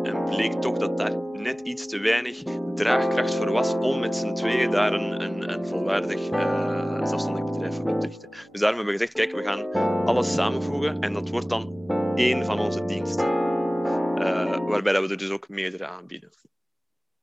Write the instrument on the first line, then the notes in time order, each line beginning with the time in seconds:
tine electric piano
Already playing: F3 A#3 C4 C#4 F4 G#4 D5
0.13 F3 A#3 C4 C#4 D#4
0.33 F4 C#5
0.57 D#4 C5
0.76 C#4 A#4
1.00 C4 G#4
2.46 F3 A#3 C#4 D#4 G4
2.89 F3 A3 C4 E4 G4
3.57 F3 A3 C4 E4 A4
4.42 F3 A3 C4 E4 F4
4.50 G4
5.47 F4 D5
5.73 E4 C5
5.90 C4 A4
6.15 G4
6.32 A2 E3 B3 C4 D4 G4
7.00 A2 E3 B3 C4 D4 E4
7.85 A2 E3 B3 C4 D4 A4
9.15 C4 A4
9.34 D#4 C5
9.58 F#4 D#5
9.74 G2 F3 A3 C4 D4 A4
9.82 A#3
11.89 G2 F3 A#3 C4 D4 A4
12.33 A4 F5
12.58 F4 D5
13.01 D4 A#4
13.18 F3 A#3 C4 C#4 G#4
13.85 F3 A#3 C4 C#4 D4
13.93 D#4
14.47 A#5